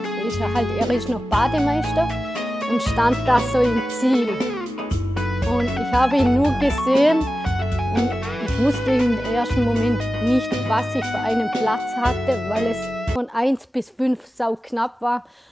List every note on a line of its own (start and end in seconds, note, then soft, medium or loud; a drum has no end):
0.00 0.37 F#3 medium
0.00 0.38 A3 medium
0.00 0.38 E4 medium
0.00 0.38 G#4 medium
0.00 closed hi-hat medium
0.04 0.50 A3 medium
0.04 0.78 G#4 medium
0.04 shaker soft
0.30 1.16 F#1 medium
0.30 closed hi-hat medium
0.43 0.89 F#3 medium
0.43 0.89 A3 medium
0.43 0.89 E4 medium
0.43 0.89 G#4 medium
0.55 0.79 F#4 medium
0.55 closed hi-hat medium
0.81 1.28 E4 medium
0.81 snare loud
0.81 closed hi-hat medium
0.93 1.28 F#3 medium
0.93 1.28 E4 medium
0.93 1.29 G#4 medium
0.93 1.29 A4 medium
1.06 closed hi-hat medium
1.32 2.17 A1 loud
1.32 1.78 A3 medium
1.32 1.79 E4 medium
1.32 1.78 G#4 medium
1.32 1.79 B4 medium
1.32 1.79 C#5 medium
1.32 1.79 D#5 medium
1.32 1.59 G#5 loud
1.32 kick medium
1.32 closed hi-hat medium
1.32 shaker medium
1.58 1.84 F#5 loud
1.58 snare soft
1.58 closed hi-hat medium
1.58 shaker soft
1.84 2.30 A3 medium
1.84 2.30 D#4 medium
1.84 2.29 G#4 medium
1.84 2.30 B4 medium
1.84 2.30 C#5 medium
1.84 2.30 D#5 medium
1.84 2.11 G#5 loud
1.84 closed hi-hat medium
2.09 2.36 E5 medium
2.09 closed hi-hat medium
2.35 2.81 A3 medium
2.35 2.81 B3 medium
2.35 2.81 G#4 medium
2.35 2.81 B4 medium
2.35 2.81 C#5 medium
2.35 2.81 D#5 medium
2.35 2.62 D#5 medium
2.35 snare soft
2.35 closed hi-hat medium
2.61 2.86 C#5 medium
2.61 closed hi-hat medium
2.86 3.71 A1 medium
2.86 3.20 A3 medium
2.86 3.10 E4 medium
2.86 3.21 G#4 medium
2.86 3.21 B4 medium
2.86 3.21 C#5 medium
2.86 3.12 D#5 medium
2.86 3.21 D#5 medium
2.86 kick loud
2.86 closed hi-hat medium
3.12 3.58 D#4 medium
3.12 3.36 E5 medium
3.12 snare soft
3.12 closed hi-hat medium
3.12 shaker soft
3.25 3.71 A3 medium
3.25 3.71 G#4 medium
3.25 3.71 B4 medium
3.25 3.71 C#5 medium
3.25 3.71 D#5 medium
3.38 3.65 C#5 medium
3.38 snare loud
3.38 closed hi-hat medium
3.63 4.09 D#4 medium
3.63 4.12 B4 medium
3.63 closed hi-hat medium
3.63 shaker soft
3.76 4.22 A3 medium
3.76 4.22 G#4 medium
3.76 4.22 B4 medium
3.76 4.22 C#5 medium
3.76 4.22 F#5 medium
3.90 closed hi-hat medium
4.14 4.62 A4 medium
4.14 closed hi-hat medium
4.28 4.73 A3 medium
4.28 4.73 A4 medium
4.28 4.73 B4 medium
4.28 4.73 C#5 medium
4.28 4.73 D#5 medium
4.40 4.63 B3 medium
4.40 snare loud
4.40 closed hi-hat medium
4.66 4.89 D#4 medium
4.66 closed hi-hat medium
4.78 4.91 A3 medium
4.78 4.91 G#4 medium
4.78 4.91 B4 medium
4.78 4.91 C#5 medium
4.78 4.91 D#5 loud
4.91 5.76 F#1 medium
4.91 5.14 E4 loud
4.91 kick loud
4.91 closed hi-hat medium
4.91 shaker medium
5.17 5.62 F#3 medium
5.17 5.63 D#4 medium
5.17 5.62 E4 medium
5.17 5.62 F#4 medium
5.17 5.62 A4 medium
5.17 5.43 B4 medium
5.17 closed hi-hat medium
5.42 5.60 C#5 medium
5.42 kick loud
5.42 closed hi-hat medium
5.60 5.77 E5 medium
5.67 6.13 F#3 medium
5.67 6.14 C#4 medium
5.67 6.13 F#4 medium
5.67 6.13 A4 medium
5.67 6.13 E5 medium
5.67 closed hi-hat medium
5.67 shaker soft
5.76 5.94 F#5 medium
5.93 6.11 G#5 medium
5.93 kick medium
5.93 closed hi-hat medium
6.11 6.26 A5 medium
6.18 6.40 F#1 loud
6.18 6.64 F#3 medium
6.18 6.65 E4 medium
6.18 6.64 F#4 medium
6.18 6.64 A4 medium
6.18 6.64 E5 medium
6.18 closed hi-hat medium
6.27 6.32 F#5 loud
6.44 6.66 F#1 medium
6.44 6.61 G#5 loud
6.44 closed hi-hat medium
6.44 shaker soft
6.62 6.79 A5 loud
6.69 7.04 F#3 medium
6.69 6.93 B3 medium
6.69 7.04 F#4 medium
6.69 7.04 A4 medium
6.69 7.04 E5 medium
6.69 kick medium
6.69 closed hi-hat medium
6.69 shaker soft
6.78 6.94 C#6 loud
6.94 7.18 C#4 medium
6.94 7.12 B5 medium
6.94 snare loud
6.94 closed hi-hat medium
7.08 7.53 F#3 medium
7.08 7.53 F#4 medium
7.08 7.54 A4 medium
7.08 7.54 E5 medium
7.08 7.27 A5 medium
7.21 7.67 A4 medium
7.21 kick medium
7.21 closed hi-hat medium
7.27 7.46 G#5 medium
7.45 8.31 F#1 loud
7.45 7.62 F#5 loud
7.45 kick loud
7.45 closed hi-hat medium
7.59 8.04 F#3 medium
7.59 8.04 F#4 medium
7.59 8.05 A4 medium
7.59 8.05 E5 medium
7.59 7.80 E5 medium
7.72 7.95 F#4 medium
7.72 kick medium
7.72 closed hi-hat medium
7.79 7.97 G#5 loud
7.96 8.43 E4 medium
7.96 8.13 F#5 medium
7.96 snare loud
7.96 closed hi-hat medium
7.96 shaker soft
8.10 8.44 F#3 medium
8.10 8.44 F#4 medium
8.10 8.44 A4 medium
8.10 8.44 E5 medium
8.10 8.45 E5 medium
8.22 8.88 B4 medium
8.22 closed hi-hat medium
8.22 shaker soft
8.48 9.33 G#1 medium
8.48 8.94 C#4 medium
8.48 kick medium
8.48 crash medium
8.48 shaker soft
8.74 9.19 G#3 medium
8.74 9.19 D#4 medium
8.74 9.20 F#4 medium
8.74 9.20 B4 medium
8.74 closed hi-hat medium
8.74 shaker soft
8.87 9.00 A4 medium
8.99 9.23 B3 medium
8.99 9.49 B4 medium
8.99 closed hi-hat medium
9.24 9.70 G#3 medium
9.24 9.48 D#4 medium
9.24 9.70 D#4 medium
9.24 9.70 F#4 medium
9.24 9.70 B4 medium
9.24 closed hi-hat medium
9.50 10.35 G#1 medium
9.50 9.74 B3 medium
9.50 9.98 B4 medium
9.50 kick medium
9.50 closed hi-hat medium
9.76 10.10 G#3 medium
9.76 10.10 D#4 medium
9.76 10.22 D#4 medium
9.76 10.10 F#4 medium
9.76 10.10 B4 medium
9.76 closed hi-hat medium
9.76 shaker soft
10.00 10.50 D#5 medium
10.00 closed hi-hat medium
10.14 10.59 G#3 medium
10.14 10.60 D#4 medium
10.14 10.60 F#4 medium
10.14 10.60 B4 medium
10.27 10.50 D#4 medium
10.27 closed hi-hat medium
10.51 11.37 G#1 medium
10.51 10.99 B3 medium
10.51 11.02 D#5 medium
10.51 snare loud
10.51 closed hi-hat medium
10.65 11.11 G#3 medium
10.65 11.11 D#4 medium
10.65 11.11 F#4 medium
10.65 11.11 B4 medium
10.78 closed hi-hat medium
11.03 11.50 B3 medium
11.03 11.51 F#5 medium
11.03 snare soft
11.03 closed hi-hat medium
11.03 shaker medium
11.16 11.62 G#3 medium
11.16 11.62 D#4 medium
11.16 11.62 F#4 medium
11.16 11.62 B4 medium
11.29 closed hi-hat medium
11.54 12.01 F#4 medium
11.54 12.04 F#5 medium
11.54 snare loud
11.54 closed hi-hat medium
11.54 shaker soft
11.67 12.01 G#3 medium
11.67 12.01 D#4 soft
11.67 12.02 F#4 medium
11.67 12.02 B4 medium
11.80 closed hi-hat medium
12.05 12.90 F#1 medium
12.05 12.51 F#3 medium
12.05 12.51 E4 medium
12.05 12.51 F#4 medium
12.05 12.51 G#4 medium
12.05 12.51 A4 medium
12.05 12.55 E5 medium
12.05 kick loud
12.05 closed hi-hat medium
12.05 shaker medium
12.31 closed hi-hat medium
12.31 shaker soft
12.56 13.02 F#3 medium
12.56 13.02 E4 medium
12.56 13.02 G#4 medium
12.56 13.02 A4 medium
12.56 13.16 E5 medium
12.56 closed hi-hat medium
12.82 closed hi-hat medium
13.07 13.16 F#1 medium
13.07 13.16 F#3 medium
13.07 13.16 E4 medium
13.07 13.16 F#4 medium
13.07 13.16 G#4 medium
13.07 13.16 A4 medium
13.07 kick loud
13.07 closed hi-hat medium